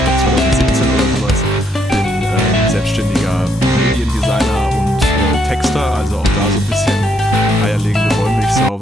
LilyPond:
<<
  \new Staff \with { instrumentName = "Lead electric guitar" } { \time 4/4 \key g \lydian \tempo 4 = 194 <g' g''>8 <fis' fis''>8 <e' e''>2 r4 | r4. <d' d''>8 <g' g''>8 <fis' fis''>8 <fis' fis''>4 | <e' e''>8 <cis' cis''>2. r8 | r4. <e' e''>8 <a' a''>8 <g' g''>4. |
<a' a''>4 <fis' fis''>2~ <fis' fis''>8 r8 | r4. <e' e''>8 <a' a''>8 <g' g''>8 <g' g''>4 | r4. <e' e''>8 <a' a''>8 <g' g''>8 <g' g''>4 | }
  \new Staff \with { instrumentName = "Overdriven electric guitar" } { \clef bass \time 4/4 \key g \lydian <c g c'>4 <c g c'>4. <c g c'>4 r8 | <g, d g>8 <g, d g>8 r2 r8 <a, e a>8 | <a, e a>8 r2. <c g c'>8 | <c g c'>8 r2. r8 |
<d a d'>8 <d a d'>8 r2. | <g, d g>8 <g, d g>8 r2 r8 <a, e a>8 | <a, e a>8 r2. <c g c'>8 | }
  \new Staff \with { instrumentName = "Picked electric bass" } { \clef bass \time 4/4 \key g \lydian c,4 c,8 c,8 a,8 c,8 c,8 c,8 | g,,8 g,,8 g,,8 g,,8 g,,8 g,,8 gis,,8 a,,8 | a,,8 a,,8 a,,8 a,,8 a,,8 a,,8 a,,8 c,8 | c,8 c,8 c,8 c,8 c,8 c,8 c,8 c,8 |
d,8 d,8 d,8 d,8 d,8 d,8 d,8 d,8 | g,,8 g,,8 g,,8 g,,8 g,,8 g,,8 gis,,8 a,,8 | a,,8 a,,8 a,,8 a,,8 a,,8 a,,8 a,,8 c,8 | }
  \new DrumStaff \with { instrumentName = "Drums" } \drummode { \time 4/4 cymc8 cymc8 <cymc sn>8 <cymc bd>16 bd16 <cymc bd>8 cymc8 <cymc sn>8 sn8 | <hho bd>8 hho8 hho8 hho8 <hho sn>8 hho8 hho8 cymc8 | r8 hho8 hho8 hho8 <hho sn>8 hho8 hho8 cymc8 | r8 hho8 hho8 hho8 <hho sn>8 hho8 hho8 hho8 |
<hho bd>8 hho8 hho8 hho8 <hho sn>8 hho8 hho8 hho8 | <cymc bd>8 hho8 hho8 hho8 <hho sn>8 hho8 hho8 hho8 | hho8 hho8 hho8 hho8 <hho sn>8 hho8 hho8 hho8 | }
>>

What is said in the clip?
Ich glaube 2017 oder sowas, bin ähm, selbstständiger Mediendesigner und äh, Texter, also auch da so ein bisschen eierlegende Wollmilchsau,